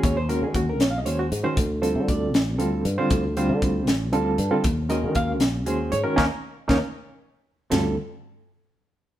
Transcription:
Already playing: reed electric piano D#3 G#3 C#4 F#4 G#4
0.03 fretless electric bass D#2, reed electric piano C#5, kick, closed hi-hat
0.17 reed electric piano C5
0.29 reed electric piano D#3 G#3 C#4 F#4 A#4, closed hi-hat
0.42 fretless electric bass D#3, reed electric piano G#4
0.54 fretless electric bass D#2, reed electric piano F#4, kick, closed hi-hat
0.69 reed electric piano A#4
0.80 fretless electric bass A#1, reed electric piano C#5, snare, closed hi-hat
0.91 reed electric piano F5
0.98 reed electric piano D#5
1.06 fretless electric bass D#2, reed electric piano D#3 G#3 C#4 F#4 C5 C#5, closed hi-hat
1.19 reed electric piano F#4
1.32 fretless electric bass G#2, closed hi-hat
1.44 reed electric piano D#3 G#3 C#4 F#4 C5
1.57 fretless electric bass D2, kick, closed hi-hat
1.82 reed electric piano D3 G3 C4 F4 A4 C5, closed hi-hat
1.95 fretless electric bass D3
2.08 fretless electric bass D2, reed electric piano D5, kick, closed hi-hat
2.34 fretless electric bass A1, snare, closed hi-hat
2.58 fretless electric bass D2, reed electric piano D3 G3 C4 F4 A4, closed hi-hat
2.85 fretless electric bass G2, closed hi-hat
2.98 reed electric piano D3 G3 C4 F4 C5
3.10 fretless electric bass D2, kick, closed hi-hat
3.37 reed electric piano D3 G3 C4 F4 C5, closed hi-hat
3.49 fretless electric bass D3
3.62 fretless electric bass D2, kick, closed hi-hat
3.87 fretless electric bass A1, snare, closed hi-hat
4.12 fretless electric bass D2, reed electric piano D3 G3 C4 F4 A4 A5, closed hi-hat
4.38 fretless electric bass G2, closed hi-hat
4.51 reed electric piano D3 G3 C4 F4 A4
4.64 fretless electric bass D#2, kick, closed hi-hat
4.89 reed electric piano D#3 G#3 C#4 F#4 A#4 D#5, closed hi-hat
5.04 fretless electric bass D#3
5.15 fretless electric bass D#2, reed electric piano F5, kick, closed hi-hat
5.40 fretless electric bass A#1, snare, closed hi-hat
5.66 fretless electric bass D#2, reed electric piano D#3 G#3 C#4 F#4 G#4 C5, closed hi-hat
5.92 fretless electric bass G#2, reed electric piano C#5, closed hi-hat
6.04 reed electric piano D#3 G#3 C#4 F#4 A#4
6.16 fretless electric bass D#2, reed electric piano A#3 C#4 D#4 A#4 C#5 D#5, kick, snare
6.68 fretless electric bass D#2, reed electric piano A#3 C#4 D#4 A#4 C#5 D#5, kick, snare
7.70 fretless electric bass D2, reed electric piano D3 G3 C4 F4 A4, snare, floor tom, ride bell

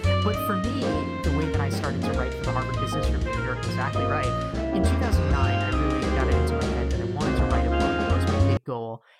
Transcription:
0.03 upright bass F#2, steel-string acoustic guitar D3 F#3 C4, saxophone section D5, kick, hi-hat pedal, ride
0.07 steel-string acoustic guitar E4
0.22 ride
0.33 upright bass G#2, steel-string acoustic guitar C#3 F3 A#3, saxophone section D#5, kick, ride
0.37 steel-string acoustic guitar D#4
0.63 upright bass G2, steel-string acoustic guitar C#3 F3 A#3 D#4, kick, hi-hat pedal, ride
0.82 grand piano G3 C4 F4 A#4, saxophone section C5, snare, ride
0.93 upright bass F2, steel-string acoustic guitar C#3 F3 A#3
0.97 steel-string acoustic guitar D#4
1.23 upright bass D#2, steel-string acoustic guitar C#3 F3 A#3 D#4, kick, hi-hat pedal, ride
1.41 saxophone section A#4, ride
1.53 upright bass G2, steel-string acoustic guitar G2 F3, kick, ride
1.58 steel-string acoustic guitar A#3 C#4
1.72 snare
1.83 upright bass F2, steel-string acoustic guitar G2 F3 A#3, kick, hi-hat pedal, ride
1.87 steel-string acoustic guitar C#4
2.02 grand piano A#3 D#4 G#4 C5, saxophone section G#4, snare, ride
2.13 upright bass C2, steel-string acoustic guitar C3 A#3 E4, saxophone section A#4, kick, ride
2.18 steel-string acoustic guitar G#4
2.31 ride
2.43 upright bass A#1, steel-string acoustic guitar C3 A#3 E4 G#4, saxophone section C5, kick, hi-hat pedal, ride
2.62 ride
2.73 upright bass G#1, steel-string acoustic guitar F3 A#3 D#4, saxophone section D#5, kick, ride
2.78 steel-string acoustic guitar G#4
2.92 grand piano A#3 D#4 G#4 C5
3.03 upright bass C2, steel-string acoustic guitar F3 A#3 D#4 G#4, kick, hi-hat pedal, ride
3.21 muted upright bass stroke, kick, ride
3.25 saxophone section C5
3.33 upright bass A#1, steel-string acoustic guitar F3 A#3 D#4, kick, ride
3.37 steel-string acoustic guitar G#4, saxophone section A#4
3.56 saxophone section G#4
3.63 upright bass G#1, steel-string acoustic guitar F3 A#3 D#4 G#4, kick, hi-hat pedal, ride
3.68 saxophone section C5
3.81 saxophone section D#5, ride
3.93 upright bass G1, steel-string acoustic guitar G2 F3 A#3, grand piano G3 C4 F4 A#4, saxophone section D#5, kick, ride
3.97 steel-string acoustic guitar C#4
4.22 upright bass A#1, steel-string acoustic guitar G2 F3 A#3 C#4, kick, hi-hat pedal, ride
4.41 ride
4.52 upright bass C2, steel-string acoustic guitar C3 E3 A#3 C#4, trombone section G3 A#3 E4, saxophone section E5, snare
4.71 grand piano A#3 C#4 E4 G4
4.82 upright bass E2, steel-string acoustic guitar C3 E3 A#3 C#4, trombone section E3 G3 C4, saxophone section A#3 E4 G4 C5, snare, hi-hat pedal
5.01 snare
5.12 upright bass F2, trombone section D#3 G#3 C4, steel-string acoustic guitar F3 G#3 D#4, saxophone section G#3 D#4 G4 C5, kick, crash
5.16 steel-string acoustic guitar G4
5.29 trombone section G#3 C4 F4, saxophone section D#4 G#4 C5 F5, kick, crash
5.41 upright bass G2, steel-string acoustic guitar F3 G#3 D#4 G4, hi-hat pedal
5.60 ride
5.68 upright bass C2, trombone section G#3 C4 D#4, saxophone section C4 D#5, kick, ride
5.72 steel-string acoustic guitar F3 G#3 D#4 G4, saxophone section G4 G#4
5.90 ride
5.99 upright bass C#2, trombone section D#3 G#3 C4, steel-string acoustic guitar F3 G#3, saxophone section G#3 D#4 G4 C5, kick, snare, hi-hat pedal, ride
6.04 steel-string acoustic guitar D#4 G4
6.20 grand piano G#3 C#4 F#4 A#4, ride
6.30 upright bass D#2, steel-string acoustic guitar D#3 A#3 C#4, saxophone section G#3 C#4 F4 C5, trombone section C4, kick, ride
6.35 steel-string acoustic guitar F#4
6.47 trombone section C#3 F#3 A#3, saxophone section F#3 C#4 D#4 A#4
6.61 upright bass C#2, steel-string acoustic guitar D#3 A#3 C#4 F#4, kick, snare, hi-hat pedal, ride
6.90 upright bass G#1, steel-string acoustic guitar G#2 F#3 C4, kick, ride
6.95 steel-string acoustic guitar F4
7.20 upright bass C2, steel-string acoustic guitar G#2 F#3 C4 F4, trombone section D#3 F#3 C4, saxophone section A#3 D#4 F#4 C5, kick, snare, hi-hat pedal, ride
7.38 grand piano A#3 D#4 G#4 C5, kick, ride
7.50 upright bass C#2, steel-string acoustic guitar C#3 F3 C4 D#4, trombone section F3 G#3 C4, saxophone section G#3 D#4 F4 C5, kick, ride
7.69 trombone section G#3 C4 F4, saxophone section D#4 G#4 C5 F5
7.79 upright bass D#2, steel-string acoustic guitar C#3 F3 C4 D#4, kick, snare, hi-hat pedal, ride
7.98 grand piano A#3 D#4 G#4 C5, snare
8.09 upright bass F2, steel-string acoustic guitar C#3 F3 C4 D#4, trombone section G#3 C4 D#4, saxophone section C4 F4 G#4 D#5, kick, ride
8.27 trombone section F3 G#3 C#4, saxophone section G#3 D#4 F4 C#5, snare, ride
8.39 upright bass G2, steel-string acoustic guitar C#3 F3 C4 D#4, hi-hat pedal
8.49 snare

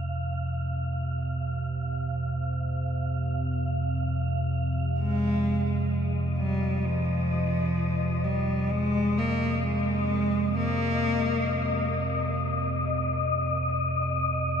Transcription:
Already playing: synth drone F2 C3, synth texture F5
5.00 cello G#3, synth texture D#5
6.38 cello G3
6.85 cello F3
8.24 cello G3
8.71 cello G#3
9.18 cello A#3
9.63 cello G#3
10.57 cello A#3

